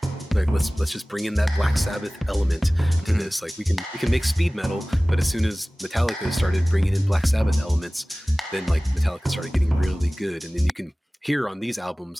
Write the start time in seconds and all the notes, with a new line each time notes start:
0.03 low conga, cabasa
0.20 cabasa
0.31 D2, kick, cabasa
0.48 low conga
0.60 kick, cabasa
0.77 D2, cabasa
0.90 cabasa
1.18 cabasa
1.35 D2, cabasa
1.47 finger snap, cabasa
1.64 low conga
1.76 G2, kick, low conga, cabasa
1.93 cabasa
2.05 cabasa
2.21 kick
2.33 C2, cabasa
2.50 cabasa
2.62 E2, kick, cabasa
2.79 low conga
2.91 cabasa
3.08 E2, cabasa
3.20 cabasa
3.49 cabasa
3.66 E2, cabasa
3.78 finger snap, cabasa
4.07 E2, kick, cabasa
4.23 D2, cabasa
4.35 E2, cabasa
4.64 low conga, cabasa
4.81 cabasa
4.93 E2, kick, cabasa
5.09 low conga
5.21 kick, cabasa
5.38 E2, cabasa
5.51 cabasa
5.80 cabasa
5.96 E2, cabasa
6.09 finger snap, cabasa
6.25 low conga
6.37 E2, kick, low conga, cabasa
6.54 cabasa
6.66 cabasa
6.83 G2, kick
6.95 cabasa
7.11 D2, cabasa
7.24 D2, kick, cabasa
7.40 low conga
7.53 cabasa
7.69 D2, cabasa
7.82 cabasa
8.10 cabasa
8.27 D2, cabasa
8.39 finger snap, cabasa
8.68 D2, kick, cabasa
8.85 C2, cabasa
8.97 D2, cabasa
9.26 low conga, cabasa
9.42 cabasa
9.54 D2, kick, cabasa
9.71 low conga
9.83 kick, cabasa
10.00 D2, cabasa
10.12 cabasa
10.41 cabasa
10.57 D2, cabasa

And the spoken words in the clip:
like let's let's just bring in that black sabbath element to Mhm. this like we can we can make speed metal but as soon as metallica started bringing in black sabbath elements then like metallica started getting really good and then you can hear on these albums